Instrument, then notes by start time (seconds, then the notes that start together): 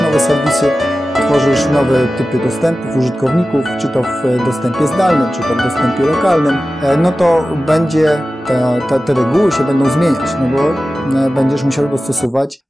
grand piano
Already playing: A2 B4 D5
0.13 B3 E4 G#4 C#5
0.29 D5
0.46 B3 E4 G#4 E5
0.63 C#5
0.80 F#2 D5
1.15 A3 D4 A4 E5
1.34 D5
1.53 E2 G#3 D4 C#5
1.57 E4
1.73 B4
1.94 A2 B4
2.39 A3 C#4 E4 A4
2.86 A3 C#4 E4
3.26 A2 E5 E6
3.66 A3 C#4 E4 F#5 F#6
4.03 A3 C#4 E4 E5 E6
4.39 A2 B4 B5
4.74 B3 E4 G#4 C#5 C#6
4.91 D5 D6
5.09 B3 E4 G#4 E5 E6
5.42 F#2 D5 D6
5.59 F#5 F#6
5.76 A3 D4 A4 E5 E6
6.04 D6
6.13 A3 D4 A4 C#5 C#6
6.30 D5 D6
6.49 E2 F#5 F#6
6.89 A3 C#4 A4 E5 E6
7.32 E2 B3 E4 G#4
7.68 A2 E5 E6
8.07 C#4 E4 A4 F#5 F#6
8.45 C#4 E4 A4 E5 E6
8.80 A2 B4 B5
9.16 B3 E4 G#4 C#5 C#6
9.34 D5 D6
9.51 B3 E4 G#4 E5 E6
9.85 F#2 A3 D4 A4 D5 D6
10.20 E2 A3 C#4 E5 E6
10.24 A4
10.58 E2 G#3 D4 F#4 C#5 C#6
10.76 B4 B5
10.95 A2 B4 B5
11.36 A3 C#4 E4 A4 A5
11.80 A3 C#4 E4
12.17 F#1 F#2 F#5